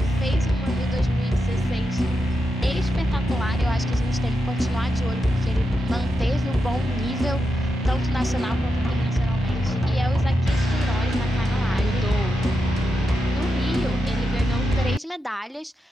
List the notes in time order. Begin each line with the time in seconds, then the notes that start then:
0.00 B0 B1 F#2 B2, kick, open hi-hat
0.33 kick
0.49 kick
0.66 D1, snare, open hi-hat
0.98 B1 F#2 B2, kick
1.32 F#1, kick, open hi-hat
1.51 snare
1.65 B1 F#2 B2
1.97 D1 B1 F#2 B2, snare, open hi-hat
2.62 B0 B1 F#2 B2, kick, open hi-hat
2.95 kick
3.12 kick
3.28 D1, snare, open hi-hat
3.59 B1 F#2 B2, kick
3.93 F#1, kick, open hi-hat
4.26 B1 F#2 B2
4.58 D1 B1 F#2 B2, snare, open hi-hat
5.23 B0 B1 F#2 B2, kick, open hi-hat
5.56 kick
5.72 kick
5.88 D1, snare, open hi-hat
6.21 B1 F#2 B2, kick
6.53 F#1, kick, open hi-hat
6.71 snare
6.87 B1 F#2 B2
7.19 D1 B1 F#2 B2, snare, open hi-hat
7.85 B0 B1 F#2 B2, kick, snare
8.20 snare
8.37 snare
8.51 D1, high tom
8.83 F#2 B2, high tom
8.87 B1
9.00 mid tom
9.16 F#1, kick, mid tom
9.49 B1 F#2 B2, mid tom
9.66 mid tom
9.82 D1 B1 F#2 B2, mid tom
10.15 floor tom
10.31 floor tom
10.46 B0 B1 F#2 B2, kick, crash
10.50 B2
10.81 crash
11.13 F#1, snare, crash
11.45 crash
11.78 G1 B1 F#2 B2, kick, crash
12.10 F#1 B1 F#2 B2, kick, crash
12.42 D1 B1 F#2, snare, crash
12.47 B2
12.76 A1, crash
13.07 B0 B1 F#2 B2, kick, crash
13.42 crash
13.74 F#1, snare, crash
14.07 crash
14.38 G1 B1 F#2 B2, kick, crash
14.71 F#1 B1 F#2 B2, kick, crash